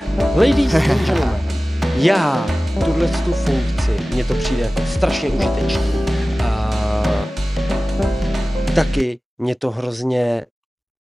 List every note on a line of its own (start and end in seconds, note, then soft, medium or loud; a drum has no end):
0.00 0.16 G3 medium
0.00 0.17 A3 medium
0.00 0.17 D4 medium
0.00 0.18 E4 loud
0.06 0.18 G1 medium
0.06 darbuka tek soft
0.18 0.82 C2 loud
0.18 1.97 G3 medium
0.18 1.98 A3 medium
0.18 1.99 D4 medium
0.18 kick loud
0.18 ride medium
0.18 darbuka tek medium
0.24 2.00 E4 loud
0.39 0.68 G4 medium
0.39 snare medium
0.51 kick medium
0.51 open hi-hat medium
0.51 darbuka tek medium
0.71 1.29 G4 medium
0.71 darbuka tek soft
0.84 1.98 D2 loud
0.84 snare loud
0.84 ride medium
0.84 darbuka tek soft
1.04 snare soft
1.16 kick medium
1.16 ride medium
1.16 darbuka tek loud
1.36 darbuka tek soft
1.49 ride medium
1.49 darbuka tek soft
1.82 2.29 B4 medium
1.82 snare loud
1.82 ride medium
1.82 darbuka tek loud
1.99 2.75 G3 medium
1.99 2.77 A3 medium
1.99 2.78 D4 medium
1.99 darbuka tek soft
2.05 2.79 E4 medium
2.15 ride medium
2.15 darbuka tek medium
2.34 2.76 C5 medium
2.34 snare medium
2.48 2.69 E2 loud
2.48 ride medium
2.48 darbuka tek loud
2.67 2.79 C2 medium
2.67 ride soft
2.67 darbuka tek soft
2.76 5.03 G3 loud
2.76 5.05 B3 medium
2.81 3.94 A1 loud
2.81 5.06 C#4 medium
2.81 5.06 E4 loud
2.81 3.27 C#5 loud
2.81 kick loud
2.81 ride medium
2.81 darbuka tek medium
3.00 snare medium
3.13 ride medium
3.13 darbuka tek medium
3.32 3.74 C#5 medium
3.32 darbuka tek soft
3.45 snare loud
3.45 ride medium
3.45 darbuka tek soft
3.78 kick medium
3.78 ride medium
3.78 darbuka tek medium
3.98 snare medium
3.98 darbuka tek soft
4.12 4.41 E1 medium
4.12 ride medium
4.12 darbuka tek soft
4.30 4.72 A4 medium
4.30 snare medium
4.44 4.92 E1 medium
4.44 ride medium
4.44 darbuka tek medium
4.62 ride soft
4.62 darbuka tek soft
4.76 5.22 C#5 medium
4.76 snare loud
4.76 ride medium
4.76 darbuka tek medium
4.96 kick loud
5.08 5.38 G3 loud
5.08 5.38 B3 medium
5.08 5.38 C#4 medium
5.08 5.39 E4 loud
5.08 ride medium
5.08 darbuka tek medium
5.28 5.40 E1 medium
5.28 darbuka tek soft
5.40 6.04 A1 medium
5.40 7.66 G3 loud
5.40 7.66 B3 medium
5.40 7.67 C#4 medium
5.40 kick loud
5.40 ride medium
5.40 darbuka tek soft
5.46 7.69 E4 loud
5.61 5.89 G4 medium
5.61 snare soft
5.74 kick medium
5.74 open hi-hat medium
5.74 darbuka tek medium
5.93 6.51 G4 loud
5.93 darbuka tek soft
6.07 7.20 B1 medium
6.07 snare loud
6.07 ride medium
6.07 darbuka tek medium
6.27 snare soft
6.39 kick medium
6.39 ride medium
6.39 darbuka tek medium
6.59 darbuka tek soft
6.72 ride medium
6.72 darbuka tek medium
7.04 7.51 C#5 medium
7.04 snare loud
7.04 ride medium
7.04 darbuka tek medium
7.24 darbuka tek soft
7.37 8.00 G1 medium
7.37 ride medium
7.37 darbuka tek soft
7.57 7.99 C#5 medium
7.57 snare medium
7.69 7.98 G3 loud
7.69 7.99 B3 medium
7.69 8.00 C#4 medium
7.69 8.00 E4 loud
7.69 ride medium
7.69 darbuka tek medium
7.89 ride soft
7.89 darbuka tek soft
7.99 9.02 F1 loud
7.99 9.02 G3 loud
7.99 9.02 A3 medium
7.99 8.49 C5 loud
7.99 kick loud
7.99 ride medium
7.99 darbuka tek medium
8.04 9.02 C4 medium
8.04 9.02 E4 loud
8.22 snare medium
8.34 ride medium
8.34 darbuka tek medium
8.55 8.97 C5 loud
8.55 darbuka tek soft
8.67 snare loud
8.67 ride loud
8.67 darbuka tek soft